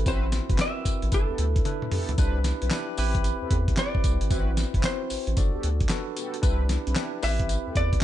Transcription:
0.06 analog synth bass A1, analog polysynth C4 E4 F#4 B4, tine electric piano C4 E4 F#4 C5, hollow-body jazz guitar C5, kick, closed hi-hat, tambourine
0.32 snare, closed hi-hat, tambourine
0.49 analog synth bass F#1, analog polysynth C4 E4 F#4 B4, kick, closed hi-hat
0.58 tine electric piano C4 E4 F#4 A#4, hollow-body jazz guitar E5, snare, clap, closed hi-hat, tambourine
0.66 tine electric piano B4
0.85 analog synth bass A1, kick, closed hi-hat, tambourine
1.02 analog synth bass A1, closed hi-hat
1.12 analog synth bass G1, tine electric piano D4 E4 A4 B4, hollow-body jazz guitar A4, kick, closed hi-hat, tambourine
1.29 analog synth bass D2, analog polysynth B3 E4 G4 A4
1.38 analog synth bass D2, closed hi-hat
1.56 kick, closed hi-hat
1.65 tine electric piano D4 E4 A4 B4, closed hi-hat, high tom
1.82 mid tom
1.91 analog polysynth B3 E4 G4 A4, mid tom, open hi-hat
2.09 closed hi-hat, floor tom
2.17 analog synth bass C2, analog polysynth C4 D4 E4 B4, tine electric piano D4 E4 G4 B4, kick, closed hi-hat, tambourine
2.44 snare, closed hi-hat, tambourine
2.61 analog synth bass B1, analog polysynth C4 D4 E4 B4, closed hi-hat
2.70 tine electric piano D4 E4 G4 B4, snare, clap, closed hi-hat, tambourine
2.97 analog synth bass A1, tine electric piano C4 E4 G4 B4, open hi-hat, tambourine
3.15 kick, closed hi-hat
3.24 closed hi-hat, tambourine
3.41 analog synth bass E2, analog polysynth C4 G4 A4 B4
3.51 analog synth bass E2, kick, closed hi-hat
3.68 kick, closed hi-hat
3.77 tine electric piano C4 E4 G4 B4, hollow-body jazz guitar D5, snare, clap, closed hi-hat, tambourine
3.95 kick
4.04 analog synth bass C2, kick, closed hi-hat, tambourine
4.21 analog synth bass G#1, closed hi-hat
4.30 analog synth bass A1, analog polysynth C4 E4 F#4 B4, tine electric piano C4 E4 F#4 B4, kick, closed hi-hat, tambourine
4.57 snare, closed hi-hat, tambourine
4.74 analog synth bass F#1, analog polysynth C4 E4 F#4 B4, kick, closed hi-hat
4.83 tine electric piano C4 E4 F#4 C5, hollow-body jazz guitar C5, snare, clap, closed hi-hat, tambourine
5.10 analog synth bass A1, open hi-hat, tambourine
5.27 analog synth bass A1, closed hi-hat
5.36 analog synth bass G1, tine electric piano D4 F#4 A4 D5, kick, closed hi-hat, tambourine
5.53 analog synth bass D2, analog polysynth B3 F#4 G4 A4
5.63 analog synth bass D2, closed hi-hat
5.80 kick, closed hi-hat
5.89 tine electric piano D4 F#4 A4 B4, snare, clap, closed hi-hat, tambourine
6.16 analog polysynth B3 F#4 G4 A4, closed hi-hat, tambourine
6.34 closed hi-hat
6.42 analog synth bass C2, analog polysynth C4 D4 E4 B4, tine electric piano D4 E4 G4 B4, kick, closed hi-hat, tambourine
6.69 snare, closed hi-hat, tambourine
6.86 analog synth bass B1, analog polysynth C4 D4 E4 B4, closed hi-hat
6.95 tine electric piano D4 E4 G4 B4, snare, clap, closed hi-hat, tambourine
7.22 analog synth bass A1, tine electric piano C4 E4 G4 B4, hollow-body jazz guitar E5, open hi-hat, tambourine
7.40 kick, closed hi-hat
7.49 closed hi-hat, tambourine
7.66 analog synth bass E2, analog polysynth C4 G4 A4 B4
7.75 analog synth bass E2, hollow-body jazz guitar D5, kick, closed hi-hat
7.93 kick, closed hi-hat

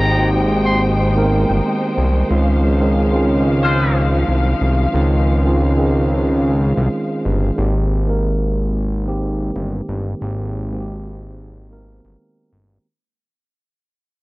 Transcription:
Already playing: analog synth bass G#1, tine electric piano D#3 G#3 A#3 C4 G4, string section G#3 D#4 C5 G5
0.00 muted trumpet A#5
0.16 tine electric piano D#3 G#3 A#3 C4 F#4
0.26 tine electric piano G4
0.65 muted trumpet C6
1.15 tine electric piano D#3 G#3 A#3 B3 A#4
1.24 tine electric piano C4
1.50 analog synth bass G1
1.98 analog synth bass C2
2.28 analog synth bass C#2, tine electric piano D#3 G#3 C4 C#4 F4, string section F3 F5
2.80 tine electric piano D#3 G#3 C4 C#4 D#4
3.12 tine electric piano D#3 G#3 C4 C#4 F4
3.63 horn section G#3 F4 C5
4.28 analog synth bass C2
4.61 analog synth bass C2
4.93 analog synth bass C#2, tine electric piano D#3 G#3 C4 C#4 F4
5.45 tine electric piano D#3 G#3 C4 C#4 F4
5.77 tine electric piano D#3 G#3 C4 C#4 G#4
6.77 analog synth bass C2
7.25 analog synth bass G1
7.56 analog synth bass G#1, tine electric piano D#3 G#3 A#3 C4 G4
8.07 tine electric piano D#3 G#3 A#3 C4 A#4
9.05 tine electric piano D#3 G#3 A#3 C4 G4
9.56 analog synth bass G1
9.89 analog synth bass G1
10.20 analog synth bass G#1, tine electric piano D#3 G#3 A#3 C4 G4
10.71 tine electric piano D#3 G#3 A#3 C4 F#4
10.81 tine electric piano G4
11.70 tine electric piano D#3 G#3 A#3 B3 A#4
11.78 tine electric piano C4
12.05 analog synth bass G1
12.53 analog synth bass G1

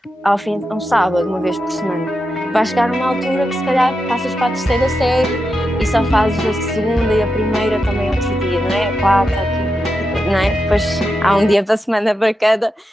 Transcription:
0.05 string machine E2 E3 D#4 G#4, clean electric guitar D#4
0.62 clean electric guitar E4
0.91 clean electric guitar G#4
1.20 clean electric guitar G#4
1.49 clean electric guitar E4
1.78 clean electric guitar E4
2.07 clean electric guitar D#4
2.34 string machine F#2 F#3 C#4 B4, clean electric guitar D#4
2.93 clean electric guitar E4
3.23 clean electric guitar F#4
3.51 clean electric guitar F#4
3.80 clean electric guitar E4
4.09 clean electric guitar E4
4.38 clean electric guitar D#4
4.66 fingered electric bass E1, string machine E3 B3 D#4 G#4, clean electric guitar D#4, electric slide guitar B4, kick, crash
5.23 clean electric guitar E4, electric slide guitar A#4, snare, closed hi-hat
5.53 fingered electric bass E1, clean electric guitar G#4
5.81 fingered electric bass E1, clean electric guitar G#4, electric slide guitar G#4, kick, closed hi-hat
6.10 clean electric guitar E4, kick
6.39 clean electric guitar E4, snare, closed hi-hat
6.43 electric slide guitar G#4
6.68 clean electric guitar D#4
6.97 fingered electric bass F#1, string machine B3 C#4 F#4, clean electric guitar D#4, kick, closed hi-hat
7.01 electric slide guitar B4
7.54 clean electric guitar E4, snare, closed hi-hat
7.83 fingered electric bass F#1, clean electric guitar F#4, kick
8.12 fingered electric bass F#1, clean electric guitar F#4, kick, closed hi-hat
8.17 electric slide guitar B4
8.41 clean electric guitar E4
8.70 clean electric guitar E4, snare, closed hi-hat
8.75 electric slide guitar B4
8.99 fingered electric bass F#1, clean electric guitar D#4
9.16 electric slide guitar A#4
9.27 fingered electric bass E1, string machine E3 D#4 G#4, clean electric guitar D#4, kick, closed hi-hat
9.32 electric slide guitar D#5
9.85 clean electric guitar E4, snare, closed hi-hat
10.14 fingered electric bass E1, clean electric guitar G#4
10.44 fingered electric bass E1, clean electric guitar G#4, kick, closed hi-hat
10.48 electric slide guitar D#5
10.72 clean electric guitar E4, kick
11.01 clean electric guitar E4, snare, closed hi-hat
11.05 electric slide guitar G#4
11.30 clean electric guitar D#4

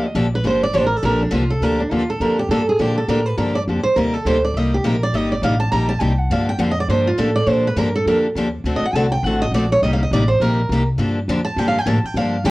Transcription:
Already playing: upright bass D2
0.05 steel-string acoustic guitar D#5
0.15 upright bass A#1, steel-string acoustic guitar D3 F3 A#3 D4 G4 D5
0.35 steel-string acoustic guitar B4
0.44 upright bass G1, steel-string acoustic guitar D3 F3 A#3 D4 G4 C5
0.63 steel-string acoustic guitar D5
0.73 upright bass A1, steel-string acoustic guitar D3 F3 A#3 D4 G4 C5
0.86 steel-string acoustic guitar A#4
0.96 steel-string acoustic guitar A4
1.02 upright bass A#1, steel-string acoustic guitar D3 F3 A#3 D4 G4 A#4
1.22 steel-string acoustic guitar D4
1.31 upright bass C2, steel-string acoustic guitar D3 F3 A#3 D4 F4 G4
1.50 steel-string acoustic guitar A4
1.61 upright bass D2, steel-string acoustic guitar D3 F3 A#3 D4 G4 A#4
1.80 steel-string acoustic guitar D4
1.91 upright bass D#2, steel-string acoustic guitar D3 F3 A#3 D4 F4 G4
2.10 steel-string acoustic guitar A4
2.20 upright bass F2, steel-string acoustic guitar D3 F3 A#3 D4 G4 A#4
2.39 steel-string acoustic guitar G4
2.49 upright bass G2, steel-string acoustic guitar D3 F3 A#3 D4 G4 A4
2.69 steel-string acoustic guitar G#4
2.79 upright bass A#2, steel-string acoustic guitar D3 F3 A#3 D4 G4
2.98 steel-string acoustic guitar A4
3.08 upright bass A2, steel-string acoustic guitar D3 F3 A#3 D4 G4 A#4
3.26 steel-string acoustic guitar B4
3.38 upright bass G2, steel-string acoustic guitar D3 F3 A#3 D4 G4 A#4
3.55 steel-string acoustic guitar D5
3.68 upright bass F2, steel-string acoustic guitar D3 F3 A#3 D4 G4
3.84 steel-string acoustic guitar C5, muted upright bass stroke
3.96 upright bass D#2, steel-string acoustic guitar C3 G3 A#3 D#4 G4 A#4
4.14 steel-string acoustic guitar A4
4.25 upright bass D2, steel-string acoustic guitar C3 G3 A#3 D#4 G4 C5
4.45 steel-string acoustic guitar D5
4.54 upright bass C2, steel-string acoustic guitar C3 G3 A#3 D#4 G4 D#5
4.74 steel-string acoustic guitar G4
4.84 upright bass A#1, steel-string acoustic guitar C3 G3 A#3 D#4 G4 A#4
5.03 steel-string acoustic guitar D5
5.13 upright bass G1, steel-string acoustic guitar C3 G3 A#3 D#4 G4 D#5
5.32 steel-string acoustic guitar D5
5.42 upright bass A1, steel-string acoustic guitar C3 G3 A#3 D#4 G4 F5
5.60 steel-string acoustic guitar A5
5.72 upright bass A#1, steel-string acoustic guitar C3 G3 A#3 D#4 G4 A#5
5.89 steel-string acoustic guitar A5
6.00 upright bass C2, steel-string acoustic guitar C3 G3 A#3 D#4 G4 G5
6.19 steel-string acoustic guitar F#5
6.30 upright bass G2, steel-string acoustic guitar D3 F3 A#3 D4 G4 F5
6.49 steel-string acoustic guitar G5
6.58 upright bass F2, steel-string acoustic guitar D3 F3 A#3 D4 G4 F5
6.71 steel-string acoustic guitar D#5
6.80 steel-string acoustic guitar D5
6.88 upright bass G2, steel-string acoustic guitar D3 F3 A#3 D4 G4 C5
7.07 steel-string acoustic guitar F4
7.18 upright bass A2, steel-string acoustic guitar D3 F3 A#3 D4 G4 A4
7.36 steel-string acoustic guitar D5
7.47 upright bass A#2, steel-string acoustic guitar D3 F3 A#3 D4 G4 C5
7.67 steel-string acoustic guitar B4
7.76 upright bass G2, steel-string acoustic guitar D3 F3 A#3 D4 G4 A#4
7.95 steel-string acoustic guitar A4
8.06 upright bass F2, steel-string acoustic guitar D3 F3 A#3 D4 G4 A#4
8.35 upright bass D#2, steel-string acoustic guitar D3 F3 A#3 D4 G4
8.64 upright bass D2, steel-string acoustic guitar D3 A3 C4 F#4 A4
8.76 steel-string acoustic guitar D#5
8.82 steel-string acoustic guitar F#5, muted upright bass stroke
8.93 upright bass C2, steel-string acoustic guitar D3 A3 C4 F#4 A4 A5
9.12 steel-string acoustic guitar G5
9.23 upright bass A1, steel-string acoustic guitar D3 A3 C4 F#4 F#5
9.27 steel-string acoustic guitar A4
9.42 steel-string acoustic guitar D#5
9.52 upright bass A#1, steel-string acoustic guitar D3 A3 C4 A4 D5
9.56 steel-string acoustic guitar F#4
9.72 steel-string acoustic guitar C#5
9.82 upright bass C2, steel-string acoustic guitar C3 G3 A#3 D#4 G4 D#5
9.93 steel-string acoustic guitar F5
10.03 steel-string acoustic guitar D#5
10.11 upright bass A1, steel-string acoustic guitar C3 G3 A#3 D#4 G4 D5
10.28 steel-string acoustic guitar C5
10.40 upright bass A#1, steel-string acoustic guitar C3 G3 A#3 D#4 G4 A#4
10.69 upright bass C2, steel-string acoustic guitar C3 G3 A#3 D#4 G4
10.98 upright bass G2, steel-string acoustic guitar D3 F3 A#3 D4 G4
11.28 upright bass F2, steel-string acoustic guitar D3 F3 A#3 D4 G4
11.45 steel-string acoustic guitar A5
11.56 upright bass G2, steel-string acoustic guitar D3 F3 A#3 D4 G4 G5
11.68 steel-string acoustic guitar F5
11.78 steel-string acoustic guitar G5
11.86 upright bass A2, steel-string acoustic guitar D3 F3 A#3 D4 G4 A5
12.03 steel-string acoustic guitar G5, muted upright bass stroke
12.14 upright bass G2, steel-string acoustic guitar D3 F3 A#3 D4 G4 F5
12.44 upright bass F2, steel-string acoustic guitar D3 F3 A#3 D4 G4 G5

